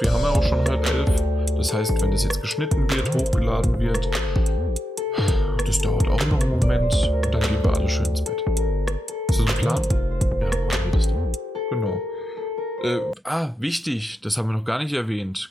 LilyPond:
<<
  \new Staff \with { instrumentName = "Harp" } { \time 4/4 \key d \minor \tempo 4 = 146 d''8 c''8. bes'8 a'16 r8 g'4. | a'8. bes'4~ bes'16 a'8 bes'8 c''4 | f'8 c''8. bes'8 a'16 r8 g'4. | a'8. bes'4~ bes'16 a'8 bes'8 c''4 |
d''8 c''8. bes'8 a'16 r8 g'4. | a'8. bes'4~ bes'16 a'8 bes'8 c''4 | f'8 c''8. bes'8 a'16 r8 g'4. | a'8. bes'4~ bes'16 a'8 bes'8 c''4 | }
  \new Staff \with { instrumentName = "808-style bass" } { \clef bass \time 4/4 \key d \minor d,,8. d,16 d,4. d,4. | r8 a,,8 g,,8. r8. g,,8. e16. g,,16. | f,,8. f,,16 f,,4 a,,16 f,,16 a,,8 f,16 a,,16 r8 | r8 g,16 g,,4.~ g,,16 g,,8 bes,,16 g,,8 g,16 |
d,,8. d,16 d,4. d,4. | r8 a,,8 g,,8. r8. g,,8. e16. g,,16. | f,,8. f,,16 f,,4 a,,16 f,,16 a,,8 f,16 a,,16 r8 | r1 | }
  \new DrumStaff \with { instrumentName = "Drums" } \drummode { \time 4/4 <cymc hh bd>8. <hh bd>16 r8 <hh ss>8 <hc hh sn>8 bd16 hh16 r8 hh8 | hh8. hh16 r8 <hh ss>8 hh8 <hh bd>8 \tuplet 3/2 { <hc hh sn>16 hh16 hh16 hh16 hh16 hh16 } | <hh bd>8. <hh bd>16 r8 <hh ss>8 <hc hh sn>8 bd16 hh16 r8 hh8 | hh8. <hh bd>16 r8 <hh ss>8 hh8 <hh bd>8 <hc hh sn>16 bd16 <hh ss>8 |
<hh bd>8. <hh bd>16 r8 <hh ss>8 <hc hh sn>8 bd16 hh16 r8 hh8 | hh8. hh16 r8 <hh ss>8 hh8 <hh bd>8 \tuplet 3/2 { <hc hh sn>16 hh16 hh16 hh16 hh16 hh16 } | <hh bd>8. <hh bd>16 r8 <hh ss>8 <hc hh sn>8 bd16 hh16 r8 hh8 | r4 r4 r4 r4 | }
>>